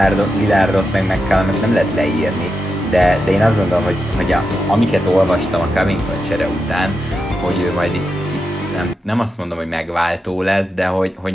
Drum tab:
CC |x-x-x-x-x-x-x-x-|x-x-x-x-x-x-----|x-x-x-x-x-x-x-x-|
SD |--------o-----o-|--------o---o---|--------o-------|
T2 |----------------|--------------o-|----------------|
FT |----------------|---------------o|----------------|
BD |o-----oo--------|o-----oo--------|o-----oo--------|